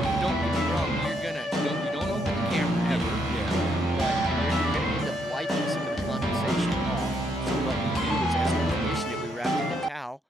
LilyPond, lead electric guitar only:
\new Staff \with { instrumentName = "Lead electric guitar" } { \time 4/4 \key d \minor \tempo 4 = 121 g''8 e''16 d''16 e''16 d''16 c''8 d''2~ | d''4 r2. | g''8 e''16 d''16 e''16 d''16 c''8 d''2~ | d''4 r2. |
c'''16 a''16 gis''16 g''16 e''16 d''16 c''16 a'16 a'8 r8 g''16 f''16 c''16 g''16 | }